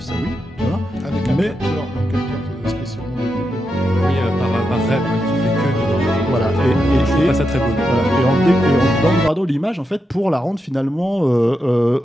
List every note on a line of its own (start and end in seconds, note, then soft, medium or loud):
0.07 0.15 E1 medium
0.07 0.15 E2 soft
0.07 0.24 B3 soft
0.07 0.24 G#4 soft
0.07 0.23 E5 soft
0.25 0.32 E1 soft
0.25 0.32 E2 soft
0.25 0.32 B3 soft
0.25 0.32 E4 soft
0.25 0.32 B4 soft
0.59 0.66 F#1 medium
0.59 0.66 F#2 medium
0.59 0.75 A3 medium
0.59 0.75 A4 medium
0.59 0.75 C#5 medium
0.93 1.01 F#1 soft
0.93 1.00 F#2 soft
0.93 1.00 A3 soft
0.93 1.00 C#4 soft
0.93 1.00 F#4 soft
1.10 1.17 F#1 medium
1.10 1.17 F#2 medium
1.10 1.26 A3 medium
1.10 1.26 A4 medium
1.10 1.26 C#5 medium
1.27 1.33 F#1 soft
1.27 1.34 F#2 soft
1.27 1.34 A3 soft
1.27 1.33 F#4 soft
1.27 1.34 A4 soft
1.61 1.68 G1 medium
1.61 1.68 G2 medium
1.61 1.77 B3 medium
1.61 1.77 G4 medium
1.61 1.77 B4 medium
1.95 2.02 G1 soft
1.95 2.02 G2 soft
1.95 2.02 B3 soft
1.95 2.03 B3 soft
1.95 2.02 D4 soft
2.12 2.19 G1 medium
2.12 2.19 G2 medium
2.12 2.29 B3 medium
2.12 2.29 G4 medium
2.12 2.29 B4 medium
2.29 2.36 G1 soft
2.29 2.37 G2 soft
2.29 2.37 B3 soft
2.29 2.37 D4 soft
2.29 2.36 G4 soft
2.64 2.71 A1 medium
2.64 2.71 A2 soft
2.64 2.80 B3 soft
2.64 2.80 E4 soft
2.64 2.80 C#5 soft
2.98 3.06 A1 soft
2.98 3.06 A2 soft
2.98 3.06 B3 soft
2.98 3.07 B3 soft
2.98 3.05 A4 soft
3.16 3.24 A1 soft
3.16 3.23 A2 soft
3.16 3.48 B3 medium
3.16 3.49 B3 medium
3.16 3.32 B3 soft
3.16 3.33 E4 soft
3.16 3.33 B4 soft
3.16 3.49 B4 medium
3.16 3.32 C#5 soft
3.34 3.41 A1 soft
3.34 3.41 A2 soft
3.34 3.41 B3 soft
3.34 3.41 C#4 soft
3.34 3.41 B4 soft
3.50 3.68 A3 medium
3.50 3.68 A4 medium
3.50 3.59 A4 soft
3.68 4.14 F#1 medium
3.68 4.14 F#2 medium
3.68 3.93 A#3 medium
3.68 3.94 A#3 medium
3.68 3.84 A#4 medium
3.68 3.76 A#4 medium
3.68 3.96 A#4 medium
3.68 3.84 A#4 medium
3.68 3.84 C#5 medium
3.68 3.84 A#5 medium
3.85 4.03 F#4 soft
3.85 4.02 A#4 soft
3.85 4.03 C#5 soft
3.85 4.03 C#6 soft
3.94 4.03 B3 medium
3.94 3.97 B4 medium
3.94 4.02 B4 medium
4.01 4.19 C#4 medium
4.01 4.08 C#4 medium
4.01 4.08 F#4 medium
4.01 4.20 A#4 soft
4.01 4.18 A#4 medium
4.01 4.08 C#5 medium
4.01 4.20 C#5 soft
4.01 4.19 C#5 medium
4.01 4.10 F#5 medium
4.01 4.19 A#5 soft
4.18 4.65 F#1 medium
4.18 4.65 F#2 medium
4.18 4.53 F#3 medium
4.18 4.53 F#4 medium
4.18 4.37 F#4 medium
4.18 4.53 F#4 medium
4.18 4.34 A#4 soft
4.18 4.37 C#5 soft
4.18 4.37 C#6 soft
4.36 4.52 A#4 medium
4.36 4.53 A#4 soft
4.36 4.52 C#5 medium
4.36 4.52 A#5 medium
4.53 4.70 G#3 medium
4.53 4.59 F#4 medium
4.53 4.71 F#4 soft
4.53 4.71 G#4 medium
4.53 4.72 G#4 medium
4.53 4.71 A#4 soft
4.53 4.60 C#5 medium
4.53 4.71 C#5 soft
4.53 4.62 F#5 medium
4.53 4.71 C#6 soft
4.70 5.16 A1 medium
4.70 5.02 A3 medium
4.70 5.04 A3 medium
4.70 4.86 C#4 medium
4.70 5.03 A4 medium
4.70 4.87 A4 medium
4.70 5.04 A4 medium
4.70 4.86 E5 medium
4.70 4.86 A5 medium
4.87 5.05 E4 soft
4.87 5.05 C#5 medium
4.87 5.05 C#6 medium
5.03 5.21 A3 medium
5.03 5.22 A3 medium
5.03 5.22 C#4 medium
5.03 5.11 A4 medium
5.03 5.22 A4 medium
5.03 5.21 A4 medium
5.03 5.22 A4 medium
5.03 5.11 C#5 medium
5.03 5.12 E5 medium
5.03 5.22 E5 soft
5.03 5.22 A5 soft
5.21 5.67 A1 medium
5.21 5.56 C#4 medium
5.21 5.39 E4 medium
5.21 5.55 C#5 medium
5.21 5.39 C#5 soft
5.21 5.39 C#5 medium
5.21 5.39 C#6 soft
5.39 5.55 C#4 medium
5.39 5.55 A4 medium
5.39 5.55 E5 medium
5.39 5.55 A5 medium
5.55 5.72 B3 medium
5.55 5.74 B3 medium
5.55 5.73 E4 soft
5.55 5.62 A4 medium
5.55 5.73 B4 medium
5.55 5.72 B4 medium
5.55 5.62 C#5 medium
5.55 5.73 C#5 soft
5.55 5.74 C#5 soft
5.55 5.64 E5 medium
5.55 5.73 C#6 soft
5.72 6.18 F#1 medium
5.72 5.80 C#4 medium
5.72 5.99 C#4 medium
5.72 5.89 G#4 medium
5.72 5.90 G#4 medium
5.72 5.89 A4 medium
5.72 5.98 C#5 medium
5.72 5.90 G#5 medium
5.90 6.07 F#4 medium
5.90 6.05 G#4 medium
5.90 6.08 C#5 medium
5.90 6.08 A5 medium
5.98 6.07 D#4 medium
5.98 6.08 D#4 medium
5.98 6.07 D#5 medium
6.06 6.24 E4 medium
6.06 6.15 E4 medium
6.06 6.22 G#4 medium
6.06 6.25 G#4 medium
6.06 6.12 A4 medium
6.06 6.24 A4 medium
6.06 6.13 C#5 medium
6.06 6.14 E5 medium
6.06 6.24 E5 medium
6.06 6.15 G#5 medium
6.06 6.25 G#5 medium
6.23 6.69 F#1 medium
6.23 6.70 F#1 medium
6.23 6.58 A3 medium
6.23 6.41 F#4 medium
6.23 6.39 G#4 medium
6.23 6.57 A4 medium
6.23 6.41 C#5 medium
6.23 6.42 A5 medium
6.41 6.57 G#4 medium
6.41 6.57 A4 medium
6.41 6.57 G#5 medium
6.57 6.75 B3 medium
6.57 6.75 F#4 medium
6.57 6.75 G#4 medium
6.57 6.63 A4 medium
6.57 6.74 B4 medium
6.57 6.77 B4 medium
6.57 6.75 C#5 medium
6.57 6.65 C#5 medium
6.57 6.65 G#5 medium
6.57 6.75 A5 medium
6.74 7.20 C#2 medium
6.74 7.22 C#3 medium
6.74 7.08 C#4 medium
6.74 7.07 C#4 medium
6.74 6.91 C#4 medium
6.74 7.08 C#5 medium
6.74 6.91 C#5 medium
6.74 7.09 C#5 medium
6.74 6.90 E5 medium
6.74 6.90 G#5 medium
6.91 7.09 E4 medium
6.91 7.09 C#5 medium
6.91 7.09 E5 medium
6.91 7.08 E5 medium
7.08 7.25 C#4 medium
7.08 7.26 C#4 medium
7.08 7.14 E4 medium
7.08 7.26 C#5 medium
7.08 7.15 C#5 medium
7.08 7.26 C#5 medium
7.08 7.25 E5 medium
7.08 7.17 G#5 medium
7.08 7.26 G#5 medium
7.25 7.71 C#2 medium
7.25 7.43 E4 medium
7.25 7.43 C#5 medium
7.25 7.43 E5 medium
7.25 7.42 E5 medium
7.43 7.59 C#4 medium
7.43 7.59 C#5 medium
7.43 7.59 E5 medium
7.43 7.59 G#5 medium
7.60 7.66 E4 medium
7.60 7.77 E4 medium
7.60 7.77 C#5 medium
7.60 7.66 C#5 medium
7.60 7.77 E5 medium
7.60 7.68 G#5 medium
7.76 8.22 F#1 medium
7.76 7.88 A#3 medium
7.76 7.85 A#3 loud
7.76 8.00 A#4 medium
7.76 7.93 A#4 medium
7.76 8.04 A#4 medium
7.76 7.94 A#4 medium
7.76 7.93 C#5 medium
7.76 7.94 A#5 medium
7.94 8.11 F#4 medium
7.94 8.10 A#4 medium
7.94 8.12 C#5 medium
7.94 8.12 C#6 medium
8.03 8.11 B3 medium
8.03 8.11 B3 loud
8.03 8.11 B4 medium
8.10 8.27 C#4 loud
8.10 8.28 C#4 loud
8.10 8.16 F#4 medium
8.10 8.28 A#4 medium
8.10 8.16 C#5 medium
8.10 8.18 C#5 medium
8.10 8.28 C#5 medium
8.10 8.29 C#5 medium
8.10 8.18 A#5 medium
8.10 8.29 A#5 medium
8.14 8.29 A#4 medium
8.27 8.73 F#1 medium
8.27 8.61 F#3 medium
8.27 8.62 F#3 loud
8.27 8.61 F#4 medium
8.27 8.62 F#4 medium
8.27 8.45 F#4 medium
8.27 8.45 A#4 medium
8.27 8.46 C#5 medium
8.27 8.46 C#6 medium
8.46 8.61 A#4 medium
8.46 8.62 A#4 medium
8.46 8.61 C#5 medium
8.46 8.62 A#5 medium
8.61 8.79 A#3 medium
8.61 8.79 A#3 loud
8.61 8.68 F#4 medium
8.61 8.79 F#4 medium
8.61 8.79 A#4 loud
8.61 8.79 A#4 medium
8.61 8.70 A#4 loud
8.61 8.68 C#5 medium
8.61 8.80 C#5 medium
8.61 8.71 A#5 medium
8.61 8.80 C#6 medium
8.78 9.24 A1 medium
8.78 9.05 C#4 loud
8.78 9.04 C#4 loud
8.78 8.95 C#4 medium
8.78 8.95 A4 medium
8.78 9.04 C#5 loud
8.78 8.96 E5 medium
8.78 8.96 A5 medium
8.97 9.14 E4 medium
8.97 9.14 C#5 medium
8.97 9.14 C#6 medium
9.03 9.13 D#4 medium
9.03 9.13 D#4 loud
9.03 9.12 D#5 medium
9.03 9.14 D#5 medium
9.12 9.28 C#4 medium
9.12 9.19 E4 medium
9.12 9.28 E4 loud
9.12 9.21 E4 loud
9.12 9.19 A4 medium
9.12 9.28 A4 medium
9.12 9.28 E5 loud
9.12 9.28 E5 medium
9.12 9.28 A5 medium
9.12 9.22 A5 medium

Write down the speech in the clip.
ça oui, tu vois. Avec un Mais- capteur, un capteur euh, spécialement développé pour. euh, Oui, euh, par, Red, ouais, qui fait que du noir et blanc. en Voilà. fait. Et, Euh, et- moi, je trouve et- pas ça très beau d'ailleurs. Voilà. Et en, dé- et en downgradant l'image, en fait, pour la rendre finalement euh, euh,